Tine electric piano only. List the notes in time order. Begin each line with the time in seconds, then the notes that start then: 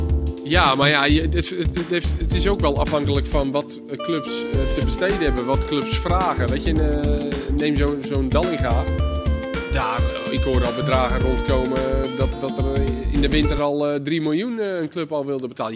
Already playing: C4 E4 F4 A4
2.31 A#3 D4 F4 A4
4.26 A#3 D4 F4 A#4
4.53 C4 E4 G4 A4
6.20 C4 E4 G4 A4
6.75 C4 D4 F4 A4
8.70 C4 E4 F4 A4
11.19 A#3 D4 F4 G4
11.28 A5
13.14 A#3 D4 F4 A4
13.42 C4 E4 G4 A4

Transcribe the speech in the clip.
Ja, maar ja, het, het, heeft, het is ook wel afhankelijk van wat eh, clubs eh, te besteden hebben, wat clubs vragen. Weet je, eh, neem zo'n Dallinga. Daar, ik hoor al bedragen rondkomen dat, dat er in de winter al eh 3 miljoen een club al wilde betalen.